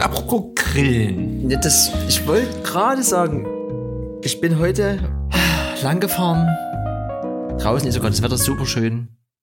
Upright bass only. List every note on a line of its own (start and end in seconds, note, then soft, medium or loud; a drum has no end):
0.04 0.23 C#2 medium
0.42 muted upright bass stroke soft
0.66 0.97 D#2 medium
1.18 1.58 B1 medium
1.56 1.88 D#2 medium
1.94 2.58 E2 loud
3.09 muted upright bass stroke soft
3.32 3.43 G#2 medium
3.46 muted upright bass stroke soft
3.69 4.01 B1 medium
4.60 4.91 C2 medium
4.98 5.62 C#2 loud
6.12 muted upright bass stroke soft
6.35 6.46 D#2 medium
6.49 muted upright bass stroke soft
6.73 7.04 G#1 medium
7.49 7.61 B1 medium
7.64 7.83 E1 medium
7.87 7.99 F1 loud
8.02 8.65 F#1 medium